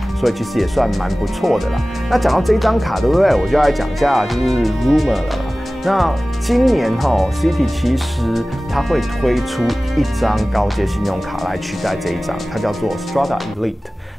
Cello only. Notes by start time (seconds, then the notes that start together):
Already playing: G3
0.61 F3
1.28 A3
1.61 A#3
3.32 D#4
3.98 F4
4.66 D#4
5.32 C4
5.99 A#3
6.67 C4
7.01 D4
8.69 A#3
9.37 C4
10.03 A#3
10.38 G3
10.72 F3
11.06 D#3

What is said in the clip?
所以其实也算蛮不错的啦。那讲到这张卡，对不对？我就来讲一下就是 rumor 了啦。那今年哈，City 其实它会推出一张高阶信用卡来取代这一张，它叫做 Strada Elite。